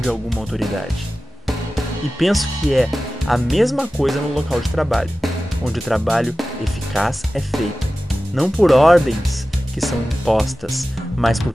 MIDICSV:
0, 0, Header, 1, 3, 480
1, 0, Start_track
1, 0, Tempo, 575816
1, 29, Time_signature, 4, 2, 24, 8
1, 9583, End_track
2, 0, Start_track
2, 0, Title_t, "Fingered electric bass"
2, 0, Program_c, 0, 33
2, 28, Note_on_c, 0, 33, 109
2, 225, Note_off_c, 0, 33, 0
2, 391, Note_on_c, 0, 33, 100
2, 588, Note_off_c, 0, 33, 0
2, 753, Note_on_c, 0, 33, 94
2, 949, Note_off_c, 0, 33, 0
2, 1234, Note_on_c, 0, 33, 110
2, 1398, Note_off_c, 0, 33, 0
2, 1475, Note_on_c, 0, 33, 102
2, 1639, Note_off_c, 0, 33, 0
2, 1957, Note_on_c, 0, 38, 111
2, 2153, Note_off_c, 0, 38, 0
2, 2318, Note_on_c, 0, 38, 101
2, 2514, Note_off_c, 0, 38, 0
2, 2681, Note_on_c, 0, 38, 87
2, 2876, Note_off_c, 0, 38, 0
2, 2920, Note_on_c, 0, 50, 101
2, 3115, Note_off_c, 0, 50, 0
2, 3278, Note_on_c, 0, 38, 79
2, 3376, Note_off_c, 0, 38, 0
2, 3639, Note_on_c, 0, 39, 90
2, 3835, Note_off_c, 0, 39, 0
2, 3879, Note_on_c, 0, 40, 104
2, 4075, Note_off_c, 0, 40, 0
2, 4117, Note_on_c, 0, 40, 89
2, 4314, Note_off_c, 0, 40, 0
2, 4357, Note_on_c, 0, 41, 90
2, 4554, Note_off_c, 0, 41, 0
2, 4601, Note_on_c, 0, 40, 84
2, 4796, Note_off_c, 0, 40, 0
2, 4959, Note_on_c, 0, 40, 95
2, 5057, Note_off_c, 0, 40, 0
2, 5076, Note_on_c, 0, 52, 102
2, 5273, Note_off_c, 0, 52, 0
2, 5561, Note_on_c, 0, 31, 106
2, 5951, Note_off_c, 0, 31, 0
2, 6155, Note_on_c, 0, 31, 99
2, 6351, Note_off_c, 0, 31, 0
2, 6518, Note_on_c, 0, 31, 85
2, 6713, Note_off_c, 0, 31, 0
2, 6758, Note_on_c, 0, 43, 104
2, 6952, Note_off_c, 0, 43, 0
2, 7113, Note_on_c, 0, 39, 93
2, 7211, Note_off_c, 0, 39, 0
2, 7232, Note_on_c, 0, 37, 115
2, 7428, Note_off_c, 0, 37, 0
2, 7471, Note_on_c, 0, 35, 106
2, 7667, Note_off_c, 0, 35, 0
2, 7713, Note_on_c, 0, 36, 104
2, 7908, Note_off_c, 0, 36, 0
2, 7950, Note_on_c, 0, 36, 91
2, 8146, Note_off_c, 0, 36, 0
2, 8187, Note_on_c, 0, 38, 89
2, 8384, Note_off_c, 0, 38, 0
2, 8428, Note_on_c, 0, 36, 95
2, 8624, Note_off_c, 0, 36, 0
2, 8668, Note_on_c, 0, 48, 112
2, 8766, Note_off_c, 0, 48, 0
2, 8908, Note_on_c, 0, 48, 91
2, 9006, Note_off_c, 0, 48, 0
2, 9028, Note_on_c, 0, 36, 86
2, 9125, Note_off_c, 0, 36, 0
2, 9268, Note_on_c, 0, 35, 90
2, 9365, Note_off_c, 0, 35, 0
2, 9383, Note_on_c, 0, 36, 101
2, 9482, Note_off_c, 0, 36, 0
2, 9501, Note_on_c, 0, 37, 80
2, 9583, Note_off_c, 0, 37, 0
2, 9583, End_track
3, 0, Start_track
3, 0, Title_t, "Drums"
3, 30, Note_on_c, 9, 42, 103
3, 113, Note_off_c, 9, 42, 0
3, 266, Note_on_c, 9, 42, 72
3, 269, Note_on_c, 9, 36, 94
3, 350, Note_off_c, 9, 42, 0
3, 353, Note_off_c, 9, 36, 0
3, 387, Note_on_c, 9, 42, 47
3, 470, Note_off_c, 9, 42, 0
3, 516, Note_on_c, 9, 38, 98
3, 599, Note_off_c, 9, 38, 0
3, 632, Note_on_c, 9, 42, 36
3, 716, Note_off_c, 9, 42, 0
3, 748, Note_on_c, 9, 46, 82
3, 753, Note_on_c, 9, 36, 92
3, 831, Note_off_c, 9, 46, 0
3, 837, Note_off_c, 9, 36, 0
3, 874, Note_on_c, 9, 42, 52
3, 957, Note_off_c, 9, 42, 0
3, 1233, Note_on_c, 9, 49, 77
3, 1234, Note_on_c, 9, 36, 102
3, 1241, Note_on_c, 9, 38, 103
3, 1317, Note_off_c, 9, 49, 0
3, 1318, Note_off_c, 9, 36, 0
3, 1324, Note_off_c, 9, 38, 0
3, 1475, Note_on_c, 9, 36, 108
3, 1476, Note_on_c, 9, 49, 85
3, 1484, Note_on_c, 9, 38, 110
3, 1559, Note_off_c, 9, 36, 0
3, 1559, Note_off_c, 9, 49, 0
3, 1567, Note_off_c, 9, 38, 0
3, 1958, Note_on_c, 9, 36, 107
3, 1958, Note_on_c, 9, 49, 102
3, 2041, Note_off_c, 9, 36, 0
3, 2041, Note_off_c, 9, 49, 0
3, 2079, Note_on_c, 9, 42, 36
3, 2162, Note_off_c, 9, 42, 0
3, 2195, Note_on_c, 9, 42, 78
3, 2197, Note_on_c, 9, 36, 98
3, 2278, Note_off_c, 9, 42, 0
3, 2281, Note_off_c, 9, 36, 0
3, 2315, Note_on_c, 9, 42, 51
3, 2399, Note_off_c, 9, 42, 0
3, 2444, Note_on_c, 9, 38, 104
3, 2528, Note_off_c, 9, 38, 0
3, 2561, Note_on_c, 9, 42, 37
3, 2644, Note_off_c, 9, 42, 0
3, 2676, Note_on_c, 9, 42, 82
3, 2680, Note_on_c, 9, 36, 85
3, 2760, Note_off_c, 9, 42, 0
3, 2764, Note_off_c, 9, 36, 0
3, 2799, Note_on_c, 9, 42, 54
3, 2882, Note_off_c, 9, 42, 0
3, 2918, Note_on_c, 9, 42, 90
3, 2920, Note_on_c, 9, 36, 88
3, 3002, Note_off_c, 9, 42, 0
3, 3003, Note_off_c, 9, 36, 0
3, 3161, Note_on_c, 9, 42, 81
3, 3244, Note_off_c, 9, 42, 0
3, 3282, Note_on_c, 9, 42, 56
3, 3366, Note_off_c, 9, 42, 0
3, 3407, Note_on_c, 9, 38, 127
3, 3490, Note_off_c, 9, 38, 0
3, 3519, Note_on_c, 9, 42, 33
3, 3602, Note_off_c, 9, 42, 0
3, 3643, Note_on_c, 9, 42, 69
3, 3726, Note_off_c, 9, 42, 0
3, 3756, Note_on_c, 9, 42, 54
3, 3765, Note_on_c, 9, 38, 36
3, 3840, Note_off_c, 9, 42, 0
3, 3848, Note_off_c, 9, 38, 0
3, 3879, Note_on_c, 9, 36, 110
3, 3879, Note_on_c, 9, 42, 105
3, 3962, Note_off_c, 9, 42, 0
3, 3963, Note_off_c, 9, 36, 0
3, 4114, Note_on_c, 9, 42, 82
3, 4118, Note_on_c, 9, 36, 98
3, 4197, Note_off_c, 9, 42, 0
3, 4202, Note_off_c, 9, 36, 0
3, 4233, Note_on_c, 9, 42, 51
3, 4317, Note_off_c, 9, 42, 0
3, 4365, Note_on_c, 9, 38, 96
3, 4448, Note_off_c, 9, 38, 0
3, 4480, Note_on_c, 9, 42, 37
3, 4563, Note_off_c, 9, 42, 0
3, 4595, Note_on_c, 9, 42, 78
3, 4601, Note_on_c, 9, 36, 87
3, 4679, Note_off_c, 9, 42, 0
3, 4684, Note_off_c, 9, 36, 0
3, 4721, Note_on_c, 9, 42, 55
3, 4804, Note_off_c, 9, 42, 0
3, 4841, Note_on_c, 9, 42, 85
3, 4924, Note_off_c, 9, 42, 0
3, 4961, Note_on_c, 9, 42, 36
3, 5045, Note_off_c, 9, 42, 0
3, 5083, Note_on_c, 9, 42, 80
3, 5166, Note_off_c, 9, 42, 0
3, 5202, Note_on_c, 9, 42, 52
3, 5285, Note_off_c, 9, 42, 0
3, 5330, Note_on_c, 9, 38, 124
3, 5413, Note_off_c, 9, 38, 0
3, 5559, Note_on_c, 9, 36, 110
3, 5564, Note_on_c, 9, 42, 69
3, 5643, Note_off_c, 9, 36, 0
3, 5647, Note_off_c, 9, 42, 0
3, 5677, Note_on_c, 9, 42, 63
3, 5686, Note_on_c, 9, 38, 35
3, 5761, Note_off_c, 9, 42, 0
3, 5769, Note_off_c, 9, 38, 0
3, 5798, Note_on_c, 9, 42, 109
3, 5881, Note_off_c, 9, 42, 0
3, 6035, Note_on_c, 9, 42, 74
3, 6038, Note_on_c, 9, 36, 95
3, 6119, Note_off_c, 9, 42, 0
3, 6121, Note_off_c, 9, 36, 0
3, 6154, Note_on_c, 9, 42, 52
3, 6237, Note_off_c, 9, 42, 0
3, 6284, Note_on_c, 9, 38, 99
3, 6367, Note_off_c, 9, 38, 0
3, 6513, Note_on_c, 9, 42, 77
3, 6518, Note_on_c, 9, 36, 90
3, 6596, Note_off_c, 9, 42, 0
3, 6602, Note_off_c, 9, 36, 0
3, 6637, Note_on_c, 9, 42, 50
3, 6721, Note_off_c, 9, 42, 0
3, 6753, Note_on_c, 9, 42, 96
3, 6756, Note_on_c, 9, 36, 97
3, 6836, Note_off_c, 9, 42, 0
3, 6839, Note_off_c, 9, 36, 0
3, 6876, Note_on_c, 9, 42, 33
3, 6960, Note_off_c, 9, 42, 0
3, 6998, Note_on_c, 9, 42, 80
3, 7081, Note_off_c, 9, 42, 0
3, 7119, Note_on_c, 9, 42, 57
3, 7202, Note_off_c, 9, 42, 0
3, 7244, Note_on_c, 9, 38, 123
3, 7327, Note_off_c, 9, 38, 0
3, 7477, Note_on_c, 9, 42, 66
3, 7481, Note_on_c, 9, 38, 35
3, 7561, Note_off_c, 9, 42, 0
3, 7565, Note_off_c, 9, 38, 0
3, 7591, Note_on_c, 9, 42, 61
3, 7599, Note_on_c, 9, 38, 35
3, 7674, Note_off_c, 9, 42, 0
3, 7683, Note_off_c, 9, 38, 0
3, 7711, Note_on_c, 9, 36, 105
3, 7711, Note_on_c, 9, 42, 110
3, 7795, Note_off_c, 9, 36, 0
3, 7795, Note_off_c, 9, 42, 0
3, 7830, Note_on_c, 9, 42, 36
3, 7914, Note_off_c, 9, 42, 0
3, 7946, Note_on_c, 9, 42, 81
3, 7950, Note_on_c, 9, 36, 98
3, 8029, Note_off_c, 9, 42, 0
3, 8033, Note_off_c, 9, 36, 0
3, 8065, Note_on_c, 9, 42, 53
3, 8148, Note_off_c, 9, 42, 0
3, 8193, Note_on_c, 9, 38, 99
3, 8276, Note_off_c, 9, 38, 0
3, 8424, Note_on_c, 9, 46, 78
3, 8430, Note_on_c, 9, 36, 91
3, 8507, Note_off_c, 9, 46, 0
3, 8513, Note_off_c, 9, 36, 0
3, 8549, Note_on_c, 9, 42, 53
3, 8632, Note_off_c, 9, 42, 0
3, 8667, Note_on_c, 9, 42, 96
3, 8668, Note_on_c, 9, 36, 89
3, 8750, Note_off_c, 9, 42, 0
3, 8751, Note_off_c, 9, 36, 0
3, 8907, Note_on_c, 9, 42, 79
3, 8990, Note_off_c, 9, 42, 0
3, 9029, Note_on_c, 9, 42, 52
3, 9112, Note_off_c, 9, 42, 0
3, 9148, Note_on_c, 9, 48, 60
3, 9231, Note_off_c, 9, 48, 0
3, 9387, Note_on_c, 9, 45, 89
3, 9470, Note_off_c, 9, 45, 0
3, 9507, Note_on_c, 9, 43, 92
3, 9583, Note_off_c, 9, 43, 0
3, 9583, End_track
0, 0, End_of_file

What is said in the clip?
de alguma autoridade. E penso que é a mesma coisa no local de trabalho, onde o trabalho eficaz é feito, não por ordens que são impostas, mas por